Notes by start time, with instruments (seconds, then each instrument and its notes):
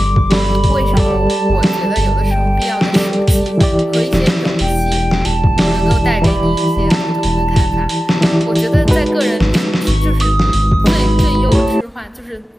Already playing: sub bass G1, reed electric piano G3 G4 A4 D5, flute D6
0.16 kick
0.30 reed electric piano G3 G4 A4 D5, flute B5, snare, open hi-hat
0.64 kick, open hi-hat
0.93 reed electric piano G3 G4 A4, kick, open hi-hat
0.98 reed electric piano D5, flute A5
1.30 open hi-hat
1.48 sub bass G1
1.63 snare, open hi-hat
1.96 sub bass G1, open hi-hat
2.30 flute G5
2.62 open hi-hat
2.81 snare
2.93 reed electric piano G3 G4 A4 D5, snare, open hi-hat
3.13 closed hi-hat
3.27 kick, open hi-hat
3.46 closed hi-hat
3.57 reed electric piano E3 E4 G4, kick, open hi-hat
3.63 reed electric piano D5
3.79 closed hi-hat
3.93 open hi-hat
4.12 sub bass E1, snare
4.26 snare, open hi-hat
4.45 snare
4.59 sub bass E1, flute G5, open hi-hat
4.92 open hi-hat
5.11 snare
5.25 sub bass E1, flute A5, open hi-hat
5.44 kick
5.57 reed electric piano E3 E4 G4 D5, snare, open hi-hat
5.91 kick, open hi-hat
6.21 reed electric piano E3 E4 G4, flute B5, kick, open hi-hat
6.28 reed electric piano D5
6.57 open hi-hat
6.75 sub bass E1
6.89 flute A5, snare, open hi-hat
7.23 sub bass E1, open hi-hat
7.56 kick, open hi-hat
7.89 open hi-hat
8.09 snare
8.20 reed electric piano E3 E4 G4 D5, snare, open hi-hat
8.41 closed hi-hat
8.55 open hi-hat
8.74 kick
8.85 reed electric piano G#3 D#4 F#4, kick, open hi-hat
8.91 reed electric piano B4
9.06 closed hi-hat
9.21 open hi-hat
9.39 sub bass G#1, snare
9.54 snare, open hi-hat
9.74 snare
9.87 sub bass G#1, flute C#6, open hi-hat
10.20 flute D#6, open hi-hat
10.39 snare
10.53 sub bass G#1, open hi-hat
10.71 kick
10.84 reed electric piano G#3 D#4 F#4 B4, flute B5, snare, open hi-hat
11.19 kick, open hi-hat
11.49 reed electric piano A3 E4, flute A5, kick, open hi-hat
11.53 reed electric piano G4 C#5